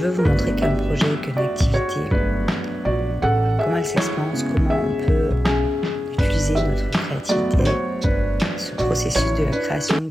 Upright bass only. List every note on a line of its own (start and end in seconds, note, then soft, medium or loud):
0.26 0.92 G1 loud
1.61 1.73 A1 medium
2.12 2.44 G1 medium
2.85 3.18 A#1 medium
3.22 3.55 A1 loud
5.30 5.63 B1 medium
6.19 6.84 G1 loud
7.54 7.66 A1 medium
8.05 8.37 G1 medium
8.79 9.11 A#1 medium
9.15 9.48 A1 loud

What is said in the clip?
veux vous montrer qu'un projet, qu'une activité, comment elle s'expanse, comment on peut utiliser notre créativité, ce processus de la création